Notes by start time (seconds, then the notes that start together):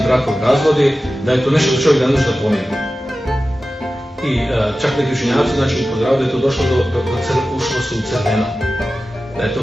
Already playing: C2 C4 E4 G4 A#4 E5
0.27 C4 E4 A#4 F5
0.48 C4 E4 G4 A#4 G5
0.83 C4 E4 A#4
1.03 G2 C4 E4 G4 A#4
1.37 C4 E4 A#4
1.58 C4 E4 G4 A#4
2.14 F2 C4 F4 A4 C5
2.49 C4 F4 C5 D5
2.70 C4 F4 A4 C5
3.04 C4 F4 C5
3.09 A#4
3.24 C2 C4 F4 A4 C5
3.59 C4 F4 C5
3.80 C4 F4 A4 C5
4.18 D5
4.36 A#1 D4 F4 A4 A#4
4.71 D4 F4 A4
4.91 D4 F4 G4 A4 A#4
5.26 D4 F4 A4
5.37 C5
5.45 F2 D4 F4 A4 A#4
5.82 D4 F4 A4
6.02 D4 F4 A#4
6.57 F2 F4 G4 A4 C5
6.62 C5
6.93 F4 G4 A4
7.07 A#4
7.14 F4 G4 A4 A#4 C5
7.28 A4
7.61 A#4
7.68 C2 C5
8.02 F4 G4 A4
8.15 D#5
8.24 F4 G4 A4 C5 F5
8.58 F4 G4 A4 C5
8.78 A#1 F4 G#4 A#4 D5
9.14 F4 G#4 D5
9.34 F4 G#4 A#4 D5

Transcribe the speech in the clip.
brakovi razvodi, da je to nešto da čovjek ne može da pomijeri. I a, čak neki učenjaci znači, upozoravaju da je to došlo do, do, do cr, ušlo se u crvena. Da je to